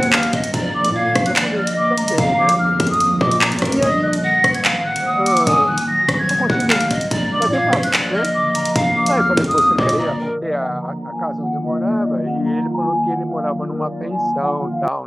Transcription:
Already playing: D#2 D#3 F#3 A#3 F#5
0.03 closed hi-hat
0.13 F5 F6, clap
0.23 closed hi-hat
0.33 D#1 D#5, kick, closed hi-hat
0.44 closed hi-hat
0.53 A#1 D3 F3 D5 A#5, kick, closed hi-hat
0.74 D6
0.85 A#2, closed hi-hat
0.95 F5 G#6
1.15 A#1, kick, cross-stick, closed hi-hat
1.26 F#6, closed hi-hat
1.36 D5, clap, closed hi-hat
1.57 D#5 F6
1.67 closed hi-hat
1.77 D6
1.98 A#5, closed hi-hat
2.08 closed hi-hat
2.18 A#1 F5 A#5, kick, closed hi-hat
2.39 D6
2.49 closed hi-hat
2.59 F2 F6
2.70 A#1
2.80 F2, kick, closed hi-hat
2.87 D#6, closed hi-hat
2.94 closed hi-hat
3.00 closed hi-hat
3.11 B1
3.21 A#2 D#5 D6, kick
3.31 closed hi-hat
3.41 D5 A#5, clap
3.52 D2, closed hi-hat
3.59 D2 A#4, kick, cross-stick, closed hi-hat
3.65 closed hi-hat
3.72 closed hi-hat
3.83 D#1 D#3 F#3 D#5 D#6, kick, closed hi-hat
4.03 F#6
4.13 closed hi-hat
4.23 F#5 A#6
4.44 D#1, kick, cross-stick, closed hi-hat
4.54 G#6, closed hi-hat
4.64 F5, clap, closed hi-hat
4.75 D1
4.85 F#5 F#6
4.91 D#1
4.96 closed hi-hat
5.06 D#6
5.26 D6, closed hi-hat
5.37 closed hi-hat
5.47 D#1 G#5 D#6, kick, closed hi-hat
5.68 F#6
5.78 D1, closed hi-hat
5.88 A#6
6.09 D#1, kick, cross-stick, closed hi-hat
6.19 G#6
6.29 closed hi-hat
6.50 D#2 F#5 F#6, kick
6.60 closed hi-hat
6.70 F5 F6, clap
6.81 closed hi-hat
6.91 D#1 D#5, kick, closed hi-hat
7.01 closed hi-hat
7.11 A#1 D3 F3 A#3 D5 A#5, kick, closed hi-hat
7.32 D6
7.42 A#2, closed hi-hat
7.53 F5 G#6
7.73 A#1, kick, cross-stick, closed hi-hat
7.83 F#6, closed hi-hat
7.94 D5, clap, closed hi-hat
8.14 D#5 F6
8.25 closed hi-hat
8.34 D6
8.55 A#5, closed hi-hat
8.65 closed hi-hat
8.76 A#1 F5 A#5, kick, closed hi-hat
8.96 D6
9.06 closed hi-hat
9.17 F2 F6
9.27 A#1
9.37 F2, kick, closed hi-hat
9.44 D#6, closed hi-hat
9.51 closed hi-hat
9.58 closed hi-hat
9.68 B1
9.78 A#2 D#5 D6, kick
9.89 closed hi-hat
9.99 D5 A#5
10.19 A#4
10.40 D#3 F#3 A#3 F4 D#5
10.60 F#5
10.81 A#5
11.12 G#5
11.42 F#5
11.64 D#5
11.84 D5
12.05 D#5
12.25 F#5
12.45 A#5
12.77 G#5
13.08 F#5
13.28 F5
13.69 D3 F3 F4 A#4
13.90 D5
14.10 G#5
14.41 F#5
14.72 F5

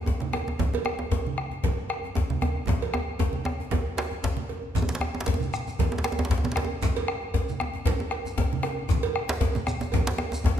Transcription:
0.06 bombo low, djembe slap, djembe tone, djembe bass
0.20 bombo rim, djembe slap, djembe tone, high conga
0.33 bombo rim, cowbell, djembe tone, high conga
0.47 bombo rim, high conga, djembe tone
0.59 bombo rim, bombo low, djembe slap, djembe tone, low conga, djembe bass
0.74 cowbell, djembe tone, high conga
0.85 bombo rim, djembe tone
0.99 djembe slap, djembe tone
1.11 bombo low, cowbell, djembe slap, djembe tone, djembe bass
1.26 djembe slap, high conga
1.38 bombo rim, djembe slap
1.51 djembe slap, djembe tone
1.64 bombo low, cowbell, djembe slap, high conga, djembe bass, low conga
1.78 bombo rim, djembe slap
1.89 bombo rim, cowbell
2.04 djembe tone
2.15 bombo low, djembe slap, djembe tone, djembe bass
2.30 bombo rim, djembe slap, djembe tone, high conga
2.41 bombo rim, cowbell, high conga, djembe tone, djembe bass
2.56 bombo rim, high conga
2.67 bombo low, djembe slap, djembe tone, low conga, djembe bass
2.82 cowbell, djembe slap, djembe tone
2.94 bombo rim, high conga, djembe tone
3.19 bombo rim, bombo low, cowbell, djembe slap, djembe tone, high conga, djembe bass
3.33 bombo rim, high conga
3.45 bombo rim, djembe slap, djembe tone
3.60 djembe tone
3.71 bombo low, cowbell, djembe slap, high conga, djembe tone, low conga, djembe bass
3.87 djembe slap
3.97 bombo rim, cowbell, djembe slap
4.11 djembe slap, djembe tone
4.24 bombo low, djembe slap, high conga, djembe bass
4.37 high conga
4.49 cowbell, djembe tone
4.63 high conga
4.75 bombo rim, bombo low, djembe slap, low conga, djembe bass, shekere
4.82 djembe tone
4.89 djembe slap, djembe tone, high conga, shekere
4.95 djembe slap
5.01 bombo rim, djembe tone
5.15 djembe slap, djembe tone
5.21 djembe slap
5.26 bombo low, cowbell, djembe slap
5.28 djembe slap, djembe tone, djembe bass
5.34 djembe tone
5.40 djembe slap, high conga, shekere
5.53 bombo rim, djembe slap, shekere
5.67 djembe slap, djembe tone, shekere
5.79 bombo low, cowbell, djembe slap, high conga, low conga, djembe bass, shekere
5.92 bombo rim, djembe slap, djembe tone
5.98 djembe slap
6.04 bombo rim, cowbell, djembe slap
6.12 djembe tone
6.19 djembe tone
6.25 djembe slap
6.30 bombo low, djembe slap, djembe bass
6.38 djembe tone
6.44 bombo rim, djembe slap, high conga, djembe tone
6.52 djembe slap
6.56 bombo rim, cowbell, djembe slap, high conga, djembe tone
6.64 djembe tone
6.70 bombo rim, high conga
6.82 bombo rim, bombo low, djembe slap, low conga, djembe bass, shekere
6.96 cowbell, djembe tone, high conga, shekere
7.08 bombo rim
7.23 djembe slap
7.34 bombo low, cowbell, djembe slap, djembe tone, djembe bass
7.49 djembe slap, high conga, shekere
7.60 bombo rim, djembe slap, djembe tone
7.74 djembe tone
7.86 bombo low, cowbell, djembe slap, high conga, djembe bass, low conga, shekere
7.99 bombo rim, djembe slap, djembe tone
8.11 bombo rim, cowbell
8.25 djembe tone, shekere
8.38 bombo low, djembe slap, djembe tone, djembe bass
8.52 bombo rim, djembe slap, high conga
8.63 bombo rim, cowbell, djembe tone, high conga
8.78 bombo rim, high conga
8.89 bombo rim, bombo low, djembe slap, djembe bass, low conga, shekere
9.03 cowbell, djembe tone, high conga
9.16 bombo rim
9.29 djembe slap
9.41 bombo low, cowbell, djembe slap, djembe tone, djembe bass
9.55 djembe slap, djembe tone, high conga, shekere
9.67 bombo rim, djembe slap, djembe tone, shekere
9.81 djembe slap, djembe tone, shekere
9.92 bombo low, cowbell, djembe slap, high conga, djembe bass, low conga, shekere
10.07 bombo rim, djembe slap
10.18 bombo rim, cowbell, djembe tone
10.32 djembe tone, shekere
10.34 djembe tone
10.44 bombo low, djembe slap, djembe tone, djembe bass

